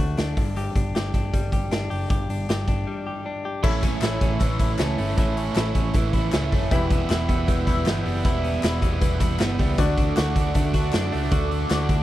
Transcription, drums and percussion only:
0.17 snare, closed hi-hat
0.37 kick, open hi-hat
0.56 closed hi-hat
0.76 kick, closed hi-hat
0.95 snare, closed hi-hat
1.14 kick, closed hi-hat
1.34 kick, closed hi-hat
1.52 kick, closed hi-hat
1.71 snare, closed hi-hat
1.91 open hi-hat
2.10 kick, closed hi-hat
2.30 closed hi-hat
2.49 snare, closed hi-hat
2.68 kick, closed hi-hat
3.63 kick, crash
3.83 kick, closed hi-hat
4.02 snare, clap, closed hi-hat
4.21 kick, closed hi-hat
4.40 kick, closed hi-hat
4.59 kick, closed hi-hat
4.78 snare, clap, closed hi-hat
4.98 open hi-hat
5.18 kick, closed hi-hat
5.37 closed hi-hat
5.55 snare, clap, closed hi-hat
5.75 kick, closed hi-hat
5.94 kick, closed hi-hat
6.13 kick, closed hi-hat
6.32 snare, clap, closed hi-hat
6.52 kick, open hi-hat
6.71 kick, closed hi-hat
6.90 kick, closed hi-hat
7.10 snare, clap, closed hi-hat
7.29 kick, closed hi-hat
7.48 kick, closed hi-hat
7.67 kick, closed hi-hat
7.86 snare, clap, closed hi-hat
8.06 open hi-hat
8.25 kick, closed hi-hat
8.44 closed hi-hat
8.63 snare, clap, closed hi-hat
8.82 kick, closed hi-hat
9.01 kick, closed hi-hat
9.20 kick, clap, closed hi-hat
9.40 snare, clap, closed hi-hat
9.59 kick, open hi-hat
9.78 kick, closed hi-hat
9.98 kick, closed hi-hat
10.16 snare, clap, closed hi-hat
10.36 kick, closed hi-hat
10.54 kick, closed hi-hat
10.74 kick, closed hi-hat
10.93 snare, clap, closed hi-hat
11.12 open hi-hat
11.32 kick, closed hi-hat
11.51 closed hi-hat
11.70 snare, clap, closed hi-hat
11.89 kick, closed hi-hat

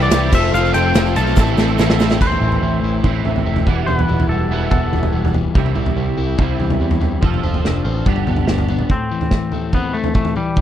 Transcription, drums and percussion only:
0.01 shaker
0.11 snare, ride, shaker
0.32 kick, crash, shaker
0.54 shaker
0.65 shaker
0.74 ride, shaker
0.95 snare, ride, shaker
1.06 shaker
1.16 ride, shaker
1.26 snare, shaker
1.36 kick, snare, shaker
1.57 snare, shaker
1.68 shaker
1.78 snare, shaker
1.90 snare
1.99 snare, shaker
2.09 snare, shaker
2.21 kick, floor tom, crash
2.32 floor tom
2.42 mid tom
2.52 floor tom
3.04 kick, floor tom
3.25 floor tom
3.36 floor tom
3.56 floor tom
3.67 kick, floor tom
3.88 floor tom
3.99 floor tom
4.09 mid tom
4.20 floor tom
4.71 kick, floor tom
4.93 floor tom
5.03 floor tom
5.25 floor tom
5.34 floor tom
5.55 kick, floor tom
5.66 floor tom
5.76 mid tom
5.86 floor tom
6.38 kick, floor tom
6.60 floor tom
6.70 floor tom
6.91 floor tom
7.01 floor tom
7.22 kick, floor tom
7.34 floor tom
7.43 floor tom
7.54 floor tom
7.65 snare
8.06 kick, floor tom
8.16 floor tom
8.27 floor tom, mid tom
8.36 floor tom
8.47 snare
8.58 floor tom
8.69 floor tom
8.79 mid tom
8.90 kick, floor tom
9.21 floor tom
9.31 kick, snare
9.52 floor tom
9.73 kick, floor tom
10.04 floor tom
10.14 kick, mid tom
10.25 floor tom
10.36 mid tom
10.56 kick, floor tom

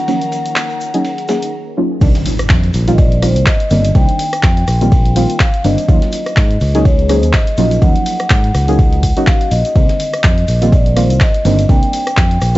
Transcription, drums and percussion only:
0.08 ride, shaker
0.21 closed hi-hat, shaker
0.32 ride, shaker
0.46 closed hi-hat, shaker
0.56 clap, ride, shaker
0.69 shaker
0.81 shaker
0.94 closed hi-hat, shaker
1.05 ride, shaker
1.18 closed hi-hat, ride, shaker
1.28 snare, ride, shaker
1.42 closed hi-hat, shaker
2.01 kick, crash, ride, shaker
2.15 snare, closed hi-hat
2.26 open hi-hat, ride, shaker
2.39 cross-stick, closed hi-hat, shaker
2.49 kick, snare, clap, ride, shaker
2.63 closed hi-hat
2.74 open hi-hat, ride, shaker
2.88 closed hi-hat, ride, shaker
2.98 kick, ride, shaker
3.12 closed hi-hat
3.22 cross-stick, open hi-hat, ride, shaker
3.36 closed hi-hat, shaker
3.46 kick, snare, clap, ride, shaker
3.60 closed hi-hat
3.70 open hi-hat, ride, shaker
3.84 closed hi-hat, ride, shaker
3.95 kick, ride, shaker
4.09 closed hi-hat
4.19 open hi-hat, ride, shaker
4.33 cross-stick, closed hi-hat, shaker
4.43 kick, snare, clap, ride, shaker
4.57 closed hi-hat
4.67 cross-stick, open hi-hat, ride, shaker
4.81 closed hi-hat, shaker
4.92 kick, ride, shaker
5.05 closed hi-hat, ride
5.16 open hi-hat, ride, shaker
5.30 closed hi-hat, shaker
5.40 kick, snare, clap, ride, shaker
5.54 closed hi-hat
5.64 open hi-hat, ride, shaker
5.78 closed hi-hat, shaker
5.88 kick, ride, shaker
6.02 snare, closed hi-hat
6.12 open hi-hat, ride, shaker
6.26 cross-stick, closed hi-hat, shaker
6.36 kick, snare, clap, ride, shaker
6.51 closed hi-hat
6.60 open hi-hat, ride, shaker
6.75 closed hi-hat, ride, shaker
6.85 kick, ride, shaker
6.99 closed hi-hat
7.09 cross-stick, open hi-hat, ride, shaker
7.23 closed hi-hat, shaker
7.33 kick, snare, clap, ride, shaker
7.47 closed hi-hat
7.57 open hi-hat, ride, shaker
7.71 closed hi-hat, ride, shaker
7.82 kick, ride, shaker
7.96 closed hi-hat
8.06 open hi-hat, ride, shaker
8.19 cross-stick, closed hi-hat, shaker
8.30 kick, snare, clap, ride, shaker
8.44 closed hi-hat
8.55 cross-stick, open hi-hat, ride, shaker
8.68 closed hi-hat, shaker
8.78 kick, ride, shaker
8.92 closed hi-hat, ride
9.03 kick, open hi-hat, ride, shaker
9.16 closed hi-hat, shaker
9.27 kick, snare, clap, ride, shaker
9.41 closed hi-hat
9.51 open hi-hat, ride, shaker
9.65 closed hi-hat, shaker
9.76 kick, ride, shaker
9.89 snare, closed hi-hat
10.00 open hi-hat, ride, shaker
10.13 cross-stick, closed hi-hat, shaker
10.24 kick, snare, clap, ride, shaker
10.38 closed hi-hat
10.48 open hi-hat, ride, shaker
10.62 closed hi-hat, ride, shaker
10.72 kick, ride, shaker
10.86 closed hi-hat
10.97 cross-stick, open hi-hat, ride, shaker
11.10 closed hi-hat, shaker
11.20 kick, snare, clap, ride, shaker
11.34 closed hi-hat
11.45 open hi-hat, ride, shaker
11.59 closed hi-hat, ride, shaker
11.69 kick, ride, shaker
11.83 closed hi-hat
11.93 open hi-hat, ride, shaker
12.07 cross-stick, closed hi-hat, shaker
12.17 kick, snare, clap, ride, shaker
12.31 closed hi-hat
12.41 cross-stick, open hi-hat, ride, shaker

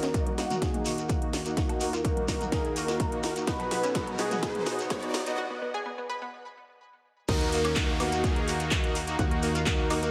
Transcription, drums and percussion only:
0.03 snare, closed hi-hat, shekere
0.14 kick, closed hi-hat, shekere
0.26 closed hi-hat, high conga
0.38 snare, open hi-hat, shekere
0.50 closed hi-hat, mid tom, shekere
0.62 kick, snare, closed hi-hat, shekere
0.74 closed hi-hat, mid tom
0.85 open hi-hat, shekere
0.98 closed hi-hat, shekere
1.09 kick, closed hi-hat, shekere
1.22 closed hi-hat
1.33 snare, open hi-hat, shekere
1.45 closed hi-hat, shekere
1.57 kick, snare, closed hi-hat, shekere
1.69 closed hi-hat, high woodblock
1.80 open hi-hat, shekere
1.93 closed hi-hat, shekere
2.04 kick, closed hi-hat, shekere
2.17 closed hi-hat, high conga
2.28 kick, snare, open hi-hat, shekere
2.41 closed hi-hat, mid tom, shekere
2.52 kick, snare, closed hi-hat, shekere
2.65 closed hi-hat
2.76 open hi-hat, shekere
2.88 snare, closed hi-hat, shekere
3.00 kick, closed hi-hat, shekere
3.12 closed hi-hat
3.23 snare, open hi-hat, shekere
3.36 closed hi-hat, shekere
3.47 kick, snare, closed hi-hat, shekere
3.60 closed hi-hat, high woodblock
3.71 snare, open hi-hat, shekere
3.83 closed hi-hat, shekere
3.95 kick, snare, closed hi-hat, shekere
4.07 closed hi-hat, high conga
4.18 snare, open hi-hat, shekere
4.31 closed hi-hat, mid tom, shekere
4.43 kick, snare, closed hi-hat, shekere
4.55 closed hi-hat, mid tom
4.66 snare, open hi-hat, shekere
4.79 closed hi-hat, shekere
4.90 kick, snare, closed hi-hat, shekere
5.03 closed hi-hat
5.14 snare, open hi-hat, shekere
5.26 closed hi-hat, shekere
7.28 kick, closed hi-hat, crash, shekere
7.41 closed hi-hat
7.52 open hi-hat, shekere
7.65 closed hi-hat, high woodblock, shekere
7.76 kick, clap, closed hi-hat, shekere
8.00 open hi-hat, high woodblock, shekere
8.12 closed hi-hat, shekere
8.24 kick, closed hi-hat, shekere
8.36 closed hi-hat
8.48 open hi-hat, shekere
8.60 closed hi-hat, shekere
8.71 kick, clap, closed hi-hat, shekere
8.84 closed hi-hat
8.95 open hi-hat, shekere
9.08 closed hi-hat, shekere
9.19 kick, closed hi-hat, shekere
9.31 closed hi-hat
9.43 open hi-hat, shekere
9.55 closed hi-hat, shekere
9.66 kick, clap, closed hi-hat, shekere
9.90 open hi-hat, high woodblock, shekere
10.03 closed hi-hat, shekere

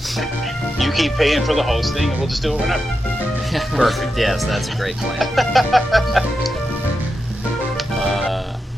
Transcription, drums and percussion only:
0.17 high conga, short guiro
0.32 short guiro
0.47 high conga, long guiro
0.62 high conga
0.77 high conga, short guiro
0.93 short guiro
1.08 high conga, long guiro
1.38 high conga, short guiro
1.52 short guiro
1.68 high conga, long guiro
1.84 high conga
1.99 high conga, low conga, short guiro
2.14 low conga, short guiro
2.28 high conga, long guiro
2.45 high conga
2.59 high conga, short guiro
2.74 short guiro
2.89 high conga, long guiro
3.05 high conga
3.20 high conga, short guiro
3.35 short guiro
3.51 high conga, long guiro
3.81 high conga, short guiro
3.96 short guiro
4.11 high conga, long guiro
4.27 high conga
4.42 high conga, low conga, short guiro
4.56 short guiro
4.71 high conga, long guiro
4.87 high conga
5.02 high conga, short guiro
5.17 short guiro
5.32 high conga, long guiro
5.49 high conga
5.63 high conga, short guiro
5.78 short guiro
5.93 high conga, long guiro
6.09 high conga
6.24 high conga, short guiro
6.40 short guiro
6.55 high conga, long guiro
6.70 high conga
6.85 high conga, low conga, short guiro
7.00 low conga, short guiro
7.15 high conga, long guiro
7.30 high conga
7.44 high conga, short guiro
7.60 short guiro
7.75 high conga, long guiro
7.90 high conga
8.05 high conga, short guiro
8.21 short guiro

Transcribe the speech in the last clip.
you keep paying for the hosting, and we'll just do it whenever. Perfect. Yes, that's a great plan. Uh,